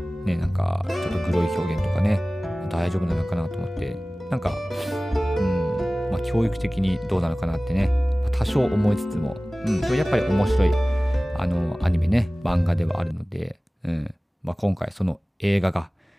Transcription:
0.00 0.41 D2 medium
0.00 0.38 A3 medium
0.00 0.43 C4 medium
0.00 0.41 F#4 soft
0.00 0.44 C5 medium
0.43 1.08 F#2 medium
0.43 1.05 D3 medium
0.83 3.11 C4 soft
0.88 1.10 F#4 medium
0.88 1.09 D5 medium
1.08 1.75 E2 medium
1.08 1.71 A3 medium
1.08 1.33 F#4 medium
1.08 1.33 D5 medium
1.33 1.44 A4 medium
1.33 1.55 C5 medium
1.55 1.64 A4 medium
1.55 1.78 C5 medium
1.75 2.42 F#2 medium
1.75 2.38 A2 medium
1.75 3.10 D5 medium
2.17 3.08 F#4 soft
2.43 3.09 A2 medium
2.43 2.83 E3 medium
2.83 3.11 F#3 medium
3.10 3.76 G2 medium
3.10 3.72 G3 medium
3.10 4.20 B4 soft
3.51 4.89 F4 soft
3.76 4.42 F2 medium
3.76 4.39 D4 medium
4.20 4.47 B4 soft
4.45 5.10 G2 medium
4.45 5.07 D3 medium
4.45 4.69 D5 medium
4.70 4.80 B4 medium
4.70 4.92 D5 medium
4.87 5.12 D4 medium
4.87 5.13 F4 medium
4.92 5.13 A4 medium
5.11 5.49 D2 medium
5.11 5.74 D4 medium
5.11 5.36 F4 medium
5.15 5.36 A4 medium
5.36 6.86 B4 medium
5.52 muted upright bass stroke soft
5.78 6.44 B1 medium
5.78 6.41 G3 medium
5.78 6.17 F4 medium
6.18 7.79 F4 soft
6.45 7.11 A1 medium
6.45 7.07 D4 medium
6.88 7.12 B4 soft
7.13 7.78 B1 medium
7.13 7.75 D3 medium
7.13 7.52 B4 soft
7.53 8.44 B4 medium
7.79 8.44 C2 medium
7.79 8.41 D4 medium
7.79 8.44 F4 medium
8.46 8.84 D2 medium
8.46 9.08 D3 medium
8.46 9.12 A3 medium
8.46 8.87 C4 medium
8.46 9.52 F#4 medium
8.46 9.83 C5 medium
8.86 10.19 C4 soft
8.86 muted upright bass stroke soft
9.12 9.78 A1 medium
9.12 9.75 A3 medium
9.52 9.67 E4 soft
9.67 9.80 F#4 soft
9.78 10.45 B1 medium
9.78 10.41 A2 medium
9.78 10.04 F#4 loud
9.83 10.04 D5 medium
10.05 10.26 F#4 medium
10.05 10.27 D5 medium
10.20 11.53 C4 medium
10.30 10.49 F#4 medium
10.30 10.49 A4 medium
10.45 11.13 C2 medium
10.45 11.08 A3 medium
10.50 10.71 F#4 medium
10.50 10.71 A4 medium
10.72 12.72 D5 loud
11.14 11.79 D2 medium
11.14 11.76 D3 medium
11.14 12.47 C5 soft
11.53 13.11 F#4 soft
11.80 12.47 E2 medium
11.80 12.43 D4 medium
12.47 13.11 F#2 medium
12.47 13.10 A2 medium
12.47 12.88 C5 soft
12.89 13.11 C5 soft

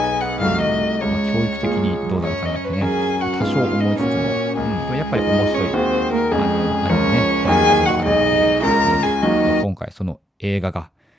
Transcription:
0.00 0.39 B1 medium
0.00 0.37 B3 soft
0.00 0.44 B3 medium
0.00 0.37 D#4 soft
0.00 0.38 G#4 soft
0.00 0.22 G#5 medium
0.21 0.40 F#5 medium
0.41 1.00 C2 medium
0.41 0.98 A3 soft
0.41 1.02 A3 soft
0.41 0.98 D#4 soft
0.41 0.99 F#4 soft
0.41 0.61 F5 medium
0.61 1.03 D#5 medium
1.01 1.61 C#2 soft
1.01 1.58 G#3 soft
1.01 2.03 C#5 medium
1.63 2.20 G#3 soft
1.63 1.85 A#3 medium
1.63 2.20 F4 soft
1.63 2.20 G#4 soft
1.83 2.03 G#3 soft
2.04 2.23 F#3 soft
2.23 2.80 F#2 soft
2.23 2.78 C#4 soft
2.23 2.47 C#5 medium
2.45 2.57 D#5 soft
2.55 2.66 C#5 soft
2.65 2.75 B4 soft
2.73 2.83 C#5 soft
2.81 3.36 F#3 soft
2.81 3.36 C#4 soft
2.81 3.20 G#4 soft
2.81 3.36 A#4 soft
2.81 3.23 G#5 medium
3.21 3.40 F#4 soft
3.21 3.42 F#5 medium
3.40 3.97 G#2 soft
3.40 3.95 B3 soft
3.40 3.95 C#4 soft
3.40 3.82 F4 soft
3.40 3.96 G#4 soft
3.40 3.82 F5 medium
3.80 4.01 D#4 medium
3.80 3.99 D#5 medium
3.99 4.56 A#2 soft
3.99 4.53 A#3 soft
3.99 4.57 C#4 soft
3.99 4.54 C#4 soft
3.99 4.54 F#4 soft
3.99 4.56 C#5 medium
4.57 5.14 C#2 soft
4.57 5.17 G#3 medium
4.57 5.14 G#4 medium
5.15 5.70 G#3 soft
5.15 5.54 D#4 medium
5.15 5.70 F4 soft
5.15 5.71 G#4 soft
5.15 5.56 D#5 medium
5.55 5.74 C#4 soft
5.55 5.75 C#5 medium
5.73 6.30 D#2 medium
5.73 6.28 G#3 soft
5.73 6.12 C4 medium
5.73 6.28 F#4 soft
5.73 6.29 G#4 soft
5.73 6.12 C5 medium
6.13 6.20 A#3 medium
6.13 6.33 A#4 medium
6.32 6.88 F2 medium
6.32 6.85 G#3 soft
6.32 6.89 G#3 medium
6.32 6.86 C#4 soft
6.32 6.91 G#4 medium
6.32 6.86 G#4 soft
6.89 7.46 C#2 medium
6.89 7.44 F3 soft
6.89 7.50 C#4 medium
6.89 7.44 F4 soft
6.89 7.44 A#4 soft
6.89 7.47 C#5 medium
7.47 8.04 D#2 medium
7.47 8.01 F#3 soft
7.47 8.02 D#4 soft
7.47 7.87 G#4 medium
7.47 8.02 A#4 soft
7.47 7.87 G#5 loud
7.86 7.95 F#4 medium
7.86 8.04 F#5 medium
8.05 8.62 B1 medium
8.05 8.59 G#3 soft
8.05 8.65 D#4 medium
8.05 8.60 D#4 soft
8.05 8.60 G#4 soft
8.05 8.62 D#5 medium
8.63 9.20 C#2 medium
8.63 9.18 G#3 soft
8.63 9.18 C#4 soft
8.63 9.19 F4 soft
8.63 9.03 A#4 medium
8.63 9.05 A#5 medium
9.03 9.11 G#4 medium
9.03 9.24 G#5 medium
9.22 9.66 D#2 medium
9.22 9.66 F#3 soft
9.22 9.66 A#3 soft
9.22 9.66 D#4 medium
9.22 9.66 F#4 soft
9.22 9.66 D#5 medium

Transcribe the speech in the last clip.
うん、まあ、教育的にどうなのかなってね、まあ、多少思いつつも、うん、でもやっぱり面白い、あの、アニメね、漫画ではあるので、うん、まあ、今回その映画が、